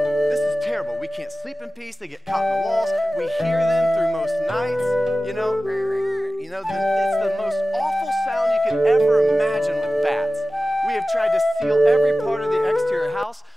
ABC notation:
X:1
M:4/4
L:1/16
Q:1/4=109
K:none
V:1 name="Xiao"
d12 z4 | g3 e d e d/2 B/2 d e4- e3/2 e/2 d2 | B6 A2 G6 z3/2 a/2 | g3 e d e d2 g2 g2 e2- e/2 e/2 d- |
d12 g4 | e3- e/2 e/2 d4 A/2 G/2 A3 B3- B/2 z/2 |]
V:2 name="Guzheng"
[D,A,DEA]8 z8 | G,8 E,8 | B,,2 G,2 B,8 z4 | G,12 z3 D,- |
D, A,2 D2 E2 A8 z | z4 D,12 |]